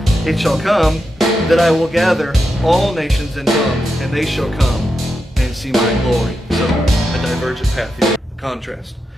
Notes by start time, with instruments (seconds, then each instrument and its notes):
0.06 picked electric bass A1, kick, closed hi-hat
0.27 picked electric bass A1
0.45 closed hi-hat
0.83 kick, closed hi-hat
1.20 snare, closed hi-hat
1.40 picked electric bass E2
1.58 closed hi-hat
1.96 picked electric bass A2, closed hi-hat
2.34 picked electric bass E1, kick, closed hi-hat
2.53 picked electric bass B1
2.72 closed hi-hat
3.10 kick, closed hi-hat
3.47 snare, closed hi-hat
3.67 picked electric bass E1
3.86 closed hi-hat
4.22 picked electric bass G#1, closed hi-hat
4.42 picked electric bass G#1
4.60 picked electric bass E1, kick, closed hi-hat
4.80 picked electric bass E1
4.98 closed hi-hat
5.36 kick, closed hi-hat
5.74 snare, closed hi-hat
5.93 picked electric bass B1
6.12 closed hi-hat
6.50 picked electric bass E2, snare
6.69 floor tom
6.87 picked electric bass A1, kick, closed hi-hat, crash
7.07 picked electric bass E2
7.26 closed hi-hat
7.64 kick, closed hi-hat
8.02 snare, closed hi-hat